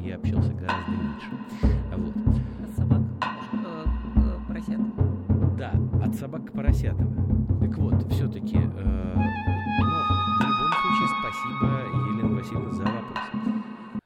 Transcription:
0.05 taiko high
0.24 taiko low-mid, taiko mid, taiko high
0.36 taiko low-mid, taiko mid, taiko high
0.68 taiko rim, taiko high
0.88 taiko high
1.00 taiko high
1.33 taiko high
1.52 taiko high
1.64 taiko, taiko low-mid, taiko mid, taiko high
1.97 taiko high
2.15 taiko high
2.27 taiko, taiko low-mid, taiko mid, taiko high
2.59 taiko high
2.78 taiko low-mid, taiko mid, taiko high
2.91 taiko low-mid, taiko mid, taiko high
3.22 taiko rim, taiko high
3.42 taiko high
3.54 taiko high
3.86 taiko, taiko high
4.05 taiko high
4.17 taiko, taiko high
4.49 taiko high
4.68 taiko high
4.79 taiko high
4.98 taiko low-mid, taiko mid
5.10 taiko high
5.29 taiko low-mid, taiko mid, taiko high
5.41 taiko low-mid, taiko mid, taiko high
5.73 taiko low-mid, taiko mid, taiko high
5.93 taiko low-mid, taiko mid, taiko high
6.05 taiko high
6.36 taiko high
6.55 taiko high
6.67 taiko, taiko low-mid, taiko mid, taiko high
6.86 taiko low-mid, taiko mid
6.99 taiko low-mid, taiko mid, taiko high
7.17 taiko low-mid, taiko mid, taiko high
7.30 taiko, taiko low-mid, taiko mid, taiko high
7.49 taiko low-mid, taiko mid
7.61 taiko low-mid, taiko mid, taiko high
7.80 taiko low-mid, taiko mid, taiko high
7.92 taiko low-mid, taiko mid, taiko high
8.11 taiko low-mid, taiko mid
8.23 taiko high
8.42 taiko high
8.54 taiko low-mid, taiko mid, taiko high
8.85 taiko, taiko high
9.04 taiko high
9.15 G#5, taiko low-mid, taiko high
9.26 A5
9.36 G#5
9.41 A5
9.47 G#5, taiko low-mid
9.56 A5
9.66 G#5, taiko high
9.78 D#6, taiko low-mid, taiko high
10.10 taiko low-mid
10.27 taiko high
10.40 D#6, taiko rim, taiko high
10.72 C#6, taiko rim
10.89 taiko high
11.02 taiko high
11.49 taiko high
11.62 taiko mid, taiko high
11.93 taiko mid
12.11 taiko high
12.23 taiko mid, taiko high
12.55 taiko mid
12.72 taiko high
12.85 taiko rim, taiko high
13.17 taiko rim
13.34 taiko high
13.46 taiko high
13.95 taiko high

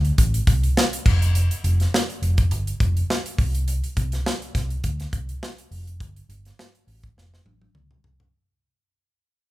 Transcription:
Already playing: D2
0.05 closed hi-hat
0.18 A1, kick, closed hi-hat
0.34 closed hi-hat
0.47 C2, kick, closed hi-hat
0.63 closed hi-hat
0.77 snare
0.93 closed hi-hat
1.06 F1, kick, crash
1.22 closed hi-hat
1.35 closed hi-hat
1.51 closed hi-hat
1.64 F1, closed hi-hat
1.80 snare, closed hi-hat
1.94 snare
2.10 closed hi-hat
2.22 F1, closed hi-hat
2.38 kick, closed hi-hat
2.51 G1, closed hi-hat
2.67 closed hi-hat
2.80 F1, kick, closed hi-hat
2.97 closed hi-hat
3.10 snare
3.26 closed hi-hat
3.38 C2, kick, open hi-hat
3.55 closed hi-hat
3.68 closed hi-hat
3.84 closed hi-hat
3.97 C2, kick, closed hi-hat
4.12 snare, closed hi-hat
4.26 snare
4.42 closed hi-hat
4.55 C2, kick, snare, closed hi-hat
4.70 closed hi-hat
4.84 D2, kick, closed hi-hat
5.00 snare, closed hi-hat
5.13 C2, kick, closed hi-hat
5.29 closed hi-hat
5.43 snare
5.58 closed hi-hat
5.71 F1, open hi-hat
5.87 closed hi-hat
6.00 G1, kick, closed hi-hat
6.16 closed hi-hat
6.29 G1, closed hi-hat
6.45 snare, closed hi-hat
6.59 snare
6.75 closed hi-hat
6.87 A1, open hi-hat
7.03 kick, closed hi-hat
7.17 F1, snare
7.34 snare
7.45 A1, high tom
7.61 high tom
7.75 C#2, mid tom
7.91 mid tom
8.04 C2, floor tom
8.20 floor tom

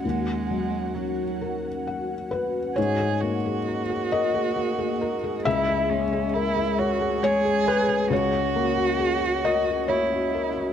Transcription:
Already playing: C#4 F#4 F#5
0.04 D#2 G#3
0.50 F#3
0.95 F#3 F#4
1.41 A#4
1.87 F#5
2.31 F#4 B4
2.76 G#2 A#3 G#4 C#5 D#5
3.00 G#4
3.21 A#3 F#4
3.46 G#4
3.68 A#4
3.90 G#4
4.12 A#4 D#5
4.34 G#4
4.56 A#3
4.79 G#4
5.01 A#4
5.24 G#4
5.45 C#2 G#3 E4 C#5 E5
5.69 G#4
5.90 G#3 C#4
6.13 G#4
6.34 E4 A#4
6.57 G#4
6.79 F#4 C#5
7.01 G#4
7.22 G#3 G#4 C#5
7.45 G#4
7.66 B4 C#5
7.89 G#4
8.10 C#2 C#4 F#4 C#5
8.33 F#4
8.56 A#3
8.77 F#4
8.99 G#4
9.22 F#4
9.45 A#4 D#5
9.67 F#4
9.88 A#3 E4 C#5
10.12 F#4
10.34 A#4
10.57 F#4

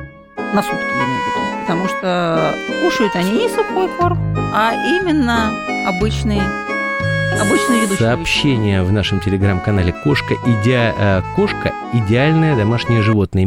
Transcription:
0.37 G#3 B3 C#4 E4 G#4
0.69 G#3 B3 C#4 E4 G#4 C#5
1.00 B4
1.35 G#3 B3 C#4 E4 G#4
1.52 A4
1.67 G#3 B3 C#4 E4 G#4 B4
1.84 C#5
2.34 G3 A#3 C#4 D#4 G4
2.68 G3 A#3 C#4 D#4 G4 C5
3.03 A#4
3.34 G3 A#3 C#4 D#4 G4
3.53 G#4
3.68 G3 A#3 C#4 D#4 G4 A#4
3.85 C5
4.01 G#1
4.35 G#3 C4 D#4 F#4 G#4 D#5
4.69 G#3 C4 D#4 F#4 G#4 G#5
5.01 D#2
5.34 G#3 C4 D#4 F#4 G#4 D#5
5.67 G#3 C4 D#4 F#4 G#4 F#5
6.01 C#2
6.35 G#3 C#4 D#4 E4 G#4
6.67 G#3 C#4 D#4 E4 G#4 C#5
7.00 G#1 C#5
7.32 G#3 C#4 D#4 E4 F#4 G#4
7.56 G#4
7.67 G#3 C#4 D#4 E4 G#4
7.90 C#5
8.02 F#1 A4
8.35 A3 C#4 E4 F#4 B4
8.69 A3 C#4 E4 F#4 A4
9.04 F#1 G#4
9.27 G#4
9.40 A3 C#4 E4 F#4
9.75 A3 C#4 E4 F#4
9.94 E5
10.07 G#1 B4
10.42 G#3 B3 D#4 F#4 C#5
10.76 G#3 B3 D#4 F#4 B4
11.11 G#1 A4
11.23 A4
11.35 A4
11.45 G#3 B3 D#4 F#4 G#4
11.81 G#3 B3 D#4 F#4
12.01 A4
12.15 C#2 G#4
12.51 G#3 B3 C#4 F4 B4
12.69 B4
12.86 G#3 B3 C#4 F4 C#5
13.04 C#5

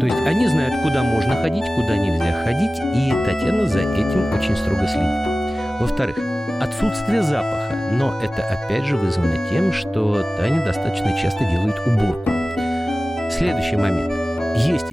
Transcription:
0.09 E2 G4 A5, frame drum
0.40 B3
0.70 C#4 G5, frame drum
1.00 C#4
1.29 E4 F#5, frame drum
1.61 A5
1.90 D4, frame drum
2.20 E4 G5, frame drum
2.79 C#4 F#5
3.09 D2 F#4 E5, frame drum
3.42 B3
3.71 C#3 D5
4.01 C#3, frame drum
4.31 E4 C#5, frame drum
4.78 F#5
4.94 D4
5.25 F#4, frame drum
5.56 B4, frame drum
5.86 D4, frame drum
6.16 A2 B3 C#5
6.48 B3 D5
6.79 C#4 E5
7.09 E4 F#5
7.40 E4 E5
7.69 C#4 C#5
8.00 B4
8.32 E4 C#5
8.61 B4
8.92 G4 A4
9.22 G2 B3 C#5
9.54 B3
9.84 D4
10.13 E4 D5
10.44 E4 E5
10.74 D4 F#5
11.04 G5
11.36 E4 A5
11.67 D5
11.97 G4 F#5
12.26 E2 B3 E5, frame drum
12.57 B3 F#5
12.86 C#4 G5
13.17 E4 E5
13.46 E4 F#5, frame drum
13.77 D4 E5
14.08 D5, frame drum
14.37 E4 C#5, frame drum
14.70 B4

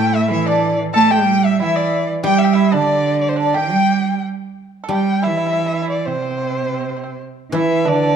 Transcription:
Already playing: A2 E3 A3 G4 G5
0.11 E4 E5
0.15 E5
0.28 E3 E4 E5
0.46 D4 D5
0.94 A3 A4 A5
1.10 G3 G4 G5
1.44 E5
1.60 E3 E4 E5 G5
1.76 D5
2.24 G3 G4 G5
2.38 E5
2.44 G5
2.54 E4 E5
2.72 D3 D4 D5
3.21 D5
3.29 C5
3.36 D4 D5
3.54 G3 G4 G5
4.84 A4
4.89 G3 G4 G5
5.23 E3 E4 E5
5.30 E4
5.37 E4
5.46 E4
5.53 E4
5.60 E4
5.66 E4
5.74 E4
5.82 E4
5.90 E4 D5
6.06 C3 C4 C5
6.15 C4
6.22 C4
6.30 C4
6.38 C4
6.43 C4
6.50 C4
6.58 C4
6.67 C4
6.74 C4
6.80 C4
6.89 C4
6.97 C4
7.04 C4
7.51 E3 E4
7.57 E5
7.85 D3 D4 D5
7.93 D4
8.03 D4
8.10 D4

